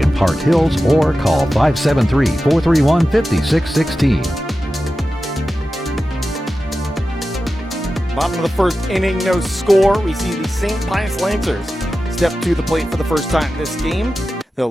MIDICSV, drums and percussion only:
0, 0, Header, 1, 2, 480
1, 0, Start_track
1, 0, Tempo, 495868
1, 987, Time_signature, 4, 2, 24, 8
1, 13964, End_track
2, 0, Start_track
2, 0, Title_t, "Drums"
2, 22, Note_on_c, 9, 70, 37
2, 27, Note_on_c, 9, 37, 53
2, 27, Note_on_c, 9, 42, 34
2, 28, Note_on_c, 9, 36, 114
2, 119, Note_off_c, 9, 70, 0
2, 124, Note_off_c, 9, 37, 0
2, 124, Note_off_c, 9, 42, 0
2, 125, Note_off_c, 9, 36, 0
2, 264, Note_on_c, 9, 70, 93
2, 267, Note_on_c, 9, 46, 106
2, 361, Note_off_c, 9, 70, 0
2, 364, Note_off_c, 9, 46, 0
2, 388, Note_on_c, 9, 37, 50
2, 388, Note_on_c, 9, 42, 49
2, 389, Note_on_c, 9, 70, 52
2, 485, Note_off_c, 9, 37, 0
2, 485, Note_off_c, 9, 42, 0
2, 486, Note_off_c, 9, 70, 0
2, 508, Note_on_c, 9, 36, 120
2, 508, Note_on_c, 9, 38, 116
2, 508, Note_on_c, 9, 42, 37
2, 508, Note_on_c, 9, 70, 40
2, 604, Note_off_c, 9, 36, 0
2, 604, Note_off_c, 9, 38, 0
2, 604, Note_off_c, 9, 42, 0
2, 605, Note_off_c, 9, 70, 0
2, 747, Note_on_c, 9, 37, 52
2, 747, Note_on_c, 9, 46, 92
2, 753, Note_on_c, 9, 70, 90
2, 844, Note_off_c, 9, 37, 0
2, 844, Note_off_c, 9, 46, 0
2, 849, Note_off_c, 9, 70, 0
2, 866, Note_on_c, 9, 70, 50
2, 868, Note_on_c, 9, 42, 48
2, 962, Note_off_c, 9, 70, 0
2, 965, Note_off_c, 9, 42, 0
2, 987, Note_on_c, 9, 36, 119
2, 987, Note_on_c, 9, 42, 33
2, 990, Note_on_c, 9, 70, 42
2, 1084, Note_off_c, 9, 36, 0
2, 1084, Note_off_c, 9, 42, 0
2, 1087, Note_off_c, 9, 70, 0
2, 1108, Note_on_c, 9, 37, 54
2, 1205, Note_off_c, 9, 37, 0
2, 1220, Note_on_c, 9, 70, 84
2, 1227, Note_on_c, 9, 46, 112
2, 1317, Note_off_c, 9, 70, 0
2, 1324, Note_off_c, 9, 46, 0
2, 1344, Note_on_c, 9, 70, 54
2, 1348, Note_on_c, 9, 42, 47
2, 1441, Note_off_c, 9, 70, 0
2, 1445, Note_off_c, 9, 42, 0
2, 1466, Note_on_c, 9, 70, 41
2, 1467, Note_on_c, 9, 36, 127
2, 1467, Note_on_c, 9, 37, 52
2, 1467, Note_on_c, 9, 38, 116
2, 1467, Note_on_c, 9, 42, 35
2, 1563, Note_off_c, 9, 70, 0
2, 1564, Note_off_c, 9, 36, 0
2, 1564, Note_off_c, 9, 37, 0
2, 1564, Note_off_c, 9, 38, 0
2, 1564, Note_off_c, 9, 42, 0
2, 1707, Note_on_c, 9, 46, 90
2, 1708, Note_on_c, 9, 70, 97
2, 1803, Note_off_c, 9, 46, 0
2, 1805, Note_off_c, 9, 70, 0
2, 1828, Note_on_c, 9, 37, 50
2, 1828, Note_on_c, 9, 42, 43
2, 1828, Note_on_c, 9, 70, 54
2, 1924, Note_off_c, 9, 37, 0
2, 1924, Note_off_c, 9, 42, 0
2, 1925, Note_off_c, 9, 70, 0
2, 1947, Note_on_c, 9, 36, 116
2, 1948, Note_on_c, 9, 42, 34
2, 1952, Note_on_c, 9, 70, 44
2, 2044, Note_off_c, 9, 36, 0
2, 2044, Note_off_c, 9, 42, 0
2, 2049, Note_off_c, 9, 70, 0
2, 2187, Note_on_c, 9, 37, 49
2, 2187, Note_on_c, 9, 46, 106
2, 2187, Note_on_c, 9, 70, 83
2, 2283, Note_off_c, 9, 70, 0
2, 2284, Note_off_c, 9, 37, 0
2, 2284, Note_off_c, 9, 46, 0
2, 2305, Note_on_c, 9, 70, 55
2, 2308, Note_on_c, 9, 42, 46
2, 2402, Note_off_c, 9, 70, 0
2, 2405, Note_off_c, 9, 42, 0
2, 2426, Note_on_c, 9, 70, 39
2, 2427, Note_on_c, 9, 36, 121
2, 2427, Note_on_c, 9, 38, 111
2, 2427, Note_on_c, 9, 42, 34
2, 2523, Note_off_c, 9, 70, 0
2, 2524, Note_off_c, 9, 36, 0
2, 2524, Note_off_c, 9, 38, 0
2, 2524, Note_off_c, 9, 42, 0
2, 2547, Note_on_c, 9, 37, 50
2, 2644, Note_off_c, 9, 37, 0
2, 2664, Note_on_c, 9, 70, 104
2, 2666, Note_on_c, 9, 46, 97
2, 2761, Note_off_c, 9, 70, 0
2, 2763, Note_off_c, 9, 46, 0
2, 2785, Note_on_c, 9, 70, 59
2, 2787, Note_on_c, 9, 42, 48
2, 2882, Note_off_c, 9, 70, 0
2, 2884, Note_off_c, 9, 42, 0
2, 2904, Note_on_c, 9, 70, 35
2, 2907, Note_on_c, 9, 36, 124
2, 2907, Note_on_c, 9, 37, 51
2, 2907, Note_on_c, 9, 42, 30
2, 3001, Note_off_c, 9, 70, 0
2, 3004, Note_off_c, 9, 36, 0
2, 3004, Note_off_c, 9, 37, 0
2, 3004, Note_off_c, 9, 42, 0
2, 3143, Note_on_c, 9, 70, 101
2, 3146, Note_on_c, 9, 46, 105
2, 3240, Note_off_c, 9, 70, 0
2, 3243, Note_off_c, 9, 46, 0
2, 3266, Note_on_c, 9, 70, 55
2, 3268, Note_on_c, 9, 37, 52
2, 3268, Note_on_c, 9, 42, 44
2, 3362, Note_off_c, 9, 70, 0
2, 3365, Note_off_c, 9, 37, 0
2, 3365, Note_off_c, 9, 42, 0
2, 3383, Note_on_c, 9, 70, 44
2, 3387, Note_on_c, 9, 36, 127
2, 3387, Note_on_c, 9, 38, 115
2, 3387, Note_on_c, 9, 42, 34
2, 3480, Note_off_c, 9, 70, 0
2, 3484, Note_off_c, 9, 36, 0
2, 3484, Note_off_c, 9, 38, 0
2, 3484, Note_off_c, 9, 42, 0
2, 3628, Note_on_c, 9, 37, 52
2, 3628, Note_on_c, 9, 46, 96
2, 3633, Note_on_c, 9, 70, 94
2, 3725, Note_off_c, 9, 37, 0
2, 3725, Note_off_c, 9, 46, 0
2, 3729, Note_off_c, 9, 70, 0
2, 3746, Note_on_c, 9, 70, 57
2, 3749, Note_on_c, 9, 42, 43
2, 3843, Note_off_c, 9, 70, 0
2, 3845, Note_off_c, 9, 42, 0
2, 3867, Note_on_c, 9, 36, 120
2, 3868, Note_on_c, 9, 42, 31
2, 3871, Note_on_c, 9, 70, 37
2, 3964, Note_off_c, 9, 36, 0
2, 3965, Note_off_c, 9, 42, 0
2, 3967, Note_off_c, 9, 70, 0
2, 3989, Note_on_c, 9, 37, 50
2, 4086, Note_off_c, 9, 37, 0
2, 4102, Note_on_c, 9, 70, 86
2, 4108, Note_on_c, 9, 46, 104
2, 4199, Note_off_c, 9, 70, 0
2, 4205, Note_off_c, 9, 46, 0
2, 4224, Note_on_c, 9, 70, 62
2, 4229, Note_on_c, 9, 42, 45
2, 4320, Note_off_c, 9, 70, 0
2, 4326, Note_off_c, 9, 42, 0
2, 4346, Note_on_c, 9, 70, 42
2, 4347, Note_on_c, 9, 36, 124
2, 4348, Note_on_c, 9, 37, 52
2, 4348, Note_on_c, 9, 38, 108
2, 4348, Note_on_c, 9, 42, 33
2, 4442, Note_off_c, 9, 70, 0
2, 4444, Note_off_c, 9, 36, 0
2, 4445, Note_off_c, 9, 37, 0
2, 4445, Note_off_c, 9, 38, 0
2, 4445, Note_off_c, 9, 42, 0
2, 4588, Note_on_c, 9, 46, 97
2, 4597, Note_on_c, 9, 70, 102
2, 4685, Note_off_c, 9, 46, 0
2, 4693, Note_off_c, 9, 70, 0
2, 4709, Note_on_c, 9, 37, 54
2, 4709, Note_on_c, 9, 42, 46
2, 4709, Note_on_c, 9, 70, 54
2, 4806, Note_off_c, 9, 37, 0
2, 4806, Note_off_c, 9, 42, 0
2, 4806, Note_off_c, 9, 70, 0
2, 4828, Note_on_c, 9, 36, 119
2, 4828, Note_on_c, 9, 42, 31
2, 4829, Note_on_c, 9, 70, 42
2, 4924, Note_off_c, 9, 36, 0
2, 4925, Note_off_c, 9, 42, 0
2, 4926, Note_off_c, 9, 70, 0
2, 5062, Note_on_c, 9, 70, 89
2, 5068, Note_on_c, 9, 37, 53
2, 5068, Note_on_c, 9, 46, 108
2, 5159, Note_off_c, 9, 70, 0
2, 5165, Note_off_c, 9, 37, 0
2, 5165, Note_off_c, 9, 46, 0
2, 5188, Note_on_c, 9, 70, 53
2, 5189, Note_on_c, 9, 42, 43
2, 5285, Note_off_c, 9, 70, 0
2, 5286, Note_off_c, 9, 42, 0
2, 5308, Note_on_c, 9, 36, 127
2, 5308, Note_on_c, 9, 38, 106
2, 5308, Note_on_c, 9, 42, 35
2, 5310, Note_on_c, 9, 70, 38
2, 5404, Note_off_c, 9, 36, 0
2, 5405, Note_off_c, 9, 38, 0
2, 5405, Note_off_c, 9, 42, 0
2, 5407, Note_off_c, 9, 70, 0
2, 5430, Note_on_c, 9, 37, 53
2, 5527, Note_off_c, 9, 37, 0
2, 5548, Note_on_c, 9, 46, 91
2, 5552, Note_on_c, 9, 70, 101
2, 5645, Note_off_c, 9, 46, 0
2, 5649, Note_off_c, 9, 70, 0
2, 5669, Note_on_c, 9, 42, 41
2, 5669, Note_on_c, 9, 70, 54
2, 5766, Note_off_c, 9, 42, 0
2, 5766, Note_off_c, 9, 70, 0
2, 5787, Note_on_c, 9, 36, 122
2, 5788, Note_on_c, 9, 37, 55
2, 5788, Note_on_c, 9, 42, 31
2, 5788, Note_on_c, 9, 70, 39
2, 5884, Note_off_c, 9, 36, 0
2, 5885, Note_off_c, 9, 37, 0
2, 5885, Note_off_c, 9, 42, 0
2, 5885, Note_off_c, 9, 70, 0
2, 6027, Note_on_c, 9, 46, 105
2, 6027, Note_on_c, 9, 70, 95
2, 6124, Note_off_c, 9, 46, 0
2, 6124, Note_off_c, 9, 70, 0
2, 6149, Note_on_c, 9, 37, 54
2, 6149, Note_on_c, 9, 42, 44
2, 6152, Note_on_c, 9, 70, 59
2, 6245, Note_off_c, 9, 37, 0
2, 6245, Note_off_c, 9, 42, 0
2, 6249, Note_off_c, 9, 70, 0
2, 6262, Note_on_c, 9, 70, 37
2, 6268, Note_on_c, 9, 36, 126
2, 6268, Note_on_c, 9, 38, 111
2, 6268, Note_on_c, 9, 42, 34
2, 6359, Note_off_c, 9, 70, 0
2, 6364, Note_off_c, 9, 36, 0
2, 6365, Note_off_c, 9, 38, 0
2, 6365, Note_off_c, 9, 42, 0
2, 6507, Note_on_c, 9, 70, 104
2, 6508, Note_on_c, 9, 37, 56
2, 6508, Note_on_c, 9, 46, 101
2, 6604, Note_off_c, 9, 70, 0
2, 6605, Note_off_c, 9, 37, 0
2, 6605, Note_off_c, 9, 46, 0
2, 6627, Note_on_c, 9, 70, 53
2, 6628, Note_on_c, 9, 42, 41
2, 6724, Note_off_c, 9, 70, 0
2, 6725, Note_off_c, 9, 42, 0
2, 6736, Note_on_c, 9, 70, 39
2, 6747, Note_on_c, 9, 36, 120
2, 6747, Note_on_c, 9, 42, 31
2, 6833, Note_off_c, 9, 70, 0
2, 6844, Note_off_c, 9, 36, 0
2, 6844, Note_off_c, 9, 42, 0
2, 6987, Note_on_c, 9, 37, 55
2, 6987, Note_on_c, 9, 46, 105
2, 6987, Note_on_c, 9, 70, 94
2, 7083, Note_off_c, 9, 37, 0
2, 7083, Note_off_c, 9, 46, 0
2, 7084, Note_off_c, 9, 70, 0
2, 7106, Note_on_c, 9, 70, 55
2, 7108, Note_on_c, 9, 42, 43
2, 7203, Note_off_c, 9, 70, 0
2, 7205, Note_off_c, 9, 42, 0
2, 7227, Note_on_c, 9, 36, 124
2, 7227, Note_on_c, 9, 38, 103
2, 7227, Note_on_c, 9, 42, 34
2, 7231, Note_on_c, 9, 70, 41
2, 7324, Note_off_c, 9, 36, 0
2, 7324, Note_off_c, 9, 38, 0
2, 7324, Note_off_c, 9, 42, 0
2, 7328, Note_off_c, 9, 70, 0
2, 7348, Note_on_c, 9, 37, 56
2, 7445, Note_off_c, 9, 37, 0
2, 7463, Note_on_c, 9, 70, 92
2, 7466, Note_on_c, 9, 46, 89
2, 7560, Note_off_c, 9, 70, 0
2, 7563, Note_off_c, 9, 46, 0
2, 7588, Note_on_c, 9, 42, 42
2, 7588, Note_on_c, 9, 70, 54
2, 7684, Note_off_c, 9, 70, 0
2, 7685, Note_off_c, 9, 42, 0
2, 7706, Note_on_c, 9, 70, 39
2, 7707, Note_on_c, 9, 37, 53
2, 7707, Note_on_c, 9, 42, 33
2, 7708, Note_on_c, 9, 36, 119
2, 7803, Note_off_c, 9, 70, 0
2, 7804, Note_off_c, 9, 36, 0
2, 7804, Note_off_c, 9, 37, 0
2, 7804, Note_off_c, 9, 42, 0
2, 7944, Note_on_c, 9, 70, 90
2, 7947, Note_on_c, 9, 46, 102
2, 8041, Note_off_c, 9, 70, 0
2, 8044, Note_off_c, 9, 46, 0
2, 8069, Note_on_c, 9, 37, 56
2, 8069, Note_on_c, 9, 42, 44
2, 8070, Note_on_c, 9, 70, 51
2, 8165, Note_off_c, 9, 37, 0
2, 8165, Note_off_c, 9, 42, 0
2, 8167, Note_off_c, 9, 70, 0
2, 8182, Note_on_c, 9, 70, 39
2, 8188, Note_on_c, 9, 36, 122
2, 8188, Note_on_c, 9, 38, 107
2, 8188, Note_on_c, 9, 42, 34
2, 8279, Note_off_c, 9, 70, 0
2, 8285, Note_off_c, 9, 36, 0
2, 8285, Note_off_c, 9, 38, 0
2, 8285, Note_off_c, 9, 42, 0
2, 8424, Note_on_c, 9, 70, 101
2, 8428, Note_on_c, 9, 37, 60
2, 8428, Note_on_c, 9, 46, 93
2, 8521, Note_off_c, 9, 70, 0
2, 8525, Note_off_c, 9, 37, 0
2, 8525, Note_off_c, 9, 46, 0
2, 8546, Note_on_c, 9, 70, 48
2, 8549, Note_on_c, 9, 42, 42
2, 8643, Note_off_c, 9, 70, 0
2, 8646, Note_off_c, 9, 42, 0
2, 8668, Note_on_c, 9, 36, 111
2, 8668, Note_on_c, 9, 42, 32
2, 8670, Note_on_c, 9, 70, 36
2, 8764, Note_off_c, 9, 42, 0
2, 8765, Note_off_c, 9, 36, 0
2, 8767, Note_off_c, 9, 70, 0
2, 8789, Note_on_c, 9, 37, 58
2, 8886, Note_off_c, 9, 37, 0
2, 8908, Note_on_c, 9, 46, 101
2, 8911, Note_on_c, 9, 70, 78
2, 9004, Note_off_c, 9, 46, 0
2, 9008, Note_off_c, 9, 70, 0
2, 9029, Note_on_c, 9, 42, 44
2, 9031, Note_on_c, 9, 70, 51
2, 9126, Note_off_c, 9, 42, 0
2, 9128, Note_off_c, 9, 70, 0
2, 9148, Note_on_c, 9, 36, 121
2, 9148, Note_on_c, 9, 37, 57
2, 9148, Note_on_c, 9, 38, 107
2, 9148, Note_on_c, 9, 42, 34
2, 9149, Note_on_c, 9, 70, 41
2, 9245, Note_off_c, 9, 36, 0
2, 9245, Note_off_c, 9, 37, 0
2, 9245, Note_off_c, 9, 38, 0
2, 9245, Note_off_c, 9, 42, 0
2, 9246, Note_off_c, 9, 70, 0
2, 9387, Note_on_c, 9, 70, 85
2, 9388, Note_on_c, 9, 46, 86
2, 9484, Note_off_c, 9, 70, 0
2, 9485, Note_off_c, 9, 46, 0
2, 9509, Note_on_c, 9, 37, 56
2, 9509, Note_on_c, 9, 42, 45
2, 9511, Note_on_c, 9, 70, 49
2, 9606, Note_off_c, 9, 37, 0
2, 9606, Note_off_c, 9, 42, 0
2, 9607, Note_off_c, 9, 70, 0
2, 9628, Note_on_c, 9, 36, 114
2, 9628, Note_on_c, 9, 42, 34
2, 9629, Note_on_c, 9, 70, 37
2, 9725, Note_off_c, 9, 36, 0
2, 9725, Note_off_c, 9, 42, 0
2, 9726, Note_off_c, 9, 70, 0
2, 9868, Note_on_c, 9, 37, 52
2, 9868, Note_on_c, 9, 46, 97
2, 9872, Note_on_c, 9, 70, 83
2, 9965, Note_off_c, 9, 37, 0
2, 9965, Note_off_c, 9, 46, 0
2, 9969, Note_off_c, 9, 70, 0
2, 9990, Note_on_c, 9, 42, 44
2, 9992, Note_on_c, 9, 70, 47
2, 10086, Note_off_c, 9, 42, 0
2, 10089, Note_off_c, 9, 70, 0
2, 10102, Note_on_c, 9, 70, 36
2, 10108, Note_on_c, 9, 36, 117
2, 10108, Note_on_c, 9, 38, 104
2, 10108, Note_on_c, 9, 42, 35
2, 10199, Note_off_c, 9, 70, 0
2, 10205, Note_off_c, 9, 36, 0
2, 10205, Note_off_c, 9, 38, 0
2, 10205, Note_off_c, 9, 42, 0
2, 10229, Note_on_c, 9, 37, 59
2, 10326, Note_off_c, 9, 37, 0
2, 10345, Note_on_c, 9, 70, 88
2, 10348, Note_on_c, 9, 46, 89
2, 10442, Note_off_c, 9, 70, 0
2, 10444, Note_off_c, 9, 46, 0
2, 10466, Note_on_c, 9, 70, 51
2, 10469, Note_on_c, 9, 42, 43
2, 10563, Note_off_c, 9, 70, 0
2, 10566, Note_off_c, 9, 42, 0
2, 10588, Note_on_c, 9, 36, 113
2, 10588, Note_on_c, 9, 37, 54
2, 10588, Note_on_c, 9, 42, 32
2, 10592, Note_on_c, 9, 70, 35
2, 10685, Note_off_c, 9, 36, 0
2, 10685, Note_off_c, 9, 37, 0
2, 10685, Note_off_c, 9, 42, 0
2, 10689, Note_off_c, 9, 70, 0
2, 10828, Note_on_c, 9, 46, 103
2, 10832, Note_on_c, 9, 70, 75
2, 10925, Note_off_c, 9, 46, 0
2, 10929, Note_off_c, 9, 70, 0
2, 10949, Note_on_c, 9, 37, 56
2, 10949, Note_on_c, 9, 42, 45
2, 10950, Note_on_c, 9, 70, 50
2, 11046, Note_off_c, 9, 37, 0
2, 11046, Note_off_c, 9, 42, 0
2, 11047, Note_off_c, 9, 70, 0
2, 11066, Note_on_c, 9, 70, 35
2, 11068, Note_on_c, 9, 36, 112
2, 11068, Note_on_c, 9, 38, 109
2, 11068, Note_on_c, 9, 42, 36
2, 11163, Note_off_c, 9, 70, 0
2, 11165, Note_off_c, 9, 36, 0
2, 11165, Note_off_c, 9, 38, 0
2, 11165, Note_off_c, 9, 42, 0
2, 11308, Note_on_c, 9, 37, 54
2, 11308, Note_on_c, 9, 46, 88
2, 11312, Note_on_c, 9, 70, 88
2, 11405, Note_off_c, 9, 37, 0
2, 11405, Note_off_c, 9, 46, 0
2, 11408, Note_off_c, 9, 70, 0
2, 11429, Note_on_c, 9, 42, 47
2, 11439, Note_on_c, 9, 70, 47
2, 11526, Note_off_c, 9, 42, 0
2, 11536, Note_off_c, 9, 70, 0
2, 11548, Note_on_c, 9, 36, 105
2, 11548, Note_on_c, 9, 42, 35
2, 11551, Note_on_c, 9, 70, 34
2, 11645, Note_off_c, 9, 36, 0
2, 11645, Note_off_c, 9, 42, 0
2, 11648, Note_off_c, 9, 70, 0
2, 11669, Note_on_c, 9, 37, 55
2, 11766, Note_off_c, 9, 37, 0
2, 11788, Note_on_c, 9, 46, 98
2, 11790, Note_on_c, 9, 70, 87
2, 11885, Note_off_c, 9, 46, 0
2, 11887, Note_off_c, 9, 70, 0
2, 11909, Note_on_c, 9, 42, 45
2, 11911, Note_on_c, 9, 70, 52
2, 12006, Note_off_c, 9, 42, 0
2, 12008, Note_off_c, 9, 70, 0
2, 12028, Note_on_c, 9, 36, 117
2, 12028, Note_on_c, 9, 37, 57
2, 12028, Note_on_c, 9, 38, 107
2, 12028, Note_on_c, 9, 42, 35
2, 12033, Note_on_c, 9, 70, 38
2, 12124, Note_off_c, 9, 37, 0
2, 12124, Note_off_c, 9, 38, 0
2, 12124, Note_off_c, 9, 42, 0
2, 12125, Note_off_c, 9, 36, 0
2, 12130, Note_off_c, 9, 70, 0
2, 12266, Note_on_c, 9, 70, 87
2, 12267, Note_on_c, 9, 46, 87
2, 12363, Note_off_c, 9, 70, 0
2, 12364, Note_off_c, 9, 46, 0
2, 12389, Note_on_c, 9, 37, 55
2, 12389, Note_on_c, 9, 42, 46
2, 12389, Note_on_c, 9, 70, 55
2, 12486, Note_off_c, 9, 37, 0
2, 12486, Note_off_c, 9, 42, 0
2, 12486, Note_off_c, 9, 70, 0
2, 12508, Note_on_c, 9, 36, 117
2, 12508, Note_on_c, 9, 42, 35
2, 12512, Note_on_c, 9, 70, 38
2, 12605, Note_off_c, 9, 36, 0
2, 12605, Note_off_c, 9, 42, 0
2, 12608, Note_off_c, 9, 70, 0
2, 12748, Note_on_c, 9, 37, 53
2, 12748, Note_on_c, 9, 46, 104
2, 12750, Note_on_c, 9, 70, 93
2, 12845, Note_off_c, 9, 37, 0
2, 12845, Note_off_c, 9, 46, 0
2, 12847, Note_off_c, 9, 70, 0
2, 12869, Note_on_c, 9, 42, 45
2, 12869, Note_on_c, 9, 70, 49
2, 12966, Note_off_c, 9, 42, 0
2, 12966, Note_off_c, 9, 70, 0
2, 12977, Note_on_c, 9, 70, 43
2, 12987, Note_on_c, 9, 38, 111
2, 12987, Note_on_c, 9, 42, 37
2, 12988, Note_on_c, 9, 36, 123
2, 13074, Note_off_c, 9, 70, 0
2, 13084, Note_off_c, 9, 38, 0
2, 13084, Note_off_c, 9, 42, 0
2, 13085, Note_off_c, 9, 36, 0
2, 13108, Note_on_c, 9, 37, 52
2, 13205, Note_off_c, 9, 37, 0
2, 13217, Note_on_c, 9, 70, 89
2, 13228, Note_on_c, 9, 46, 92
2, 13314, Note_off_c, 9, 70, 0
2, 13324, Note_off_c, 9, 46, 0
2, 13344, Note_on_c, 9, 70, 50
2, 13348, Note_on_c, 9, 42, 45
2, 13441, Note_off_c, 9, 70, 0
2, 13445, Note_off_c, 9, 42, 0
2, 13468, Note_on_c, 9, 36, 112
2, 13468, Note_on_c, 9, 37, 53
2, 13468, Note_on_c, 9, 42, 36
2, 13472, Note_on_c, 9, 70, 36
2, 13564, Note_off_c, 9, 36, 0
2, 13565, Note_off_c, 9, 37, 0
2, 13565, Note_off_c, 9, 42, 0
2, 13569, Note_off_c, 9, 70, 0
2, 13706, Note_on_c, 9, 70, 93
2, 13708, Note_on_c, 9, 46, 96
2, 13803, Note_off_c, 9, 70, 0
2, 13804, Note_off_c, 9, 46, 0
2, 13829, Note_on_c, 9, 37, 53
2, 13829, Note_on_c, 9, 42, 46
2, 13830, Note_on_c, 9, 70, 56
2, 13926, Note_off_c, 9, 37, 0
2, 13926, Note_off_c, 9, 42, 0
2, 13927, Note_off_c, 9, 70, 0
2, 13964, End_track
0, 0, End_of_file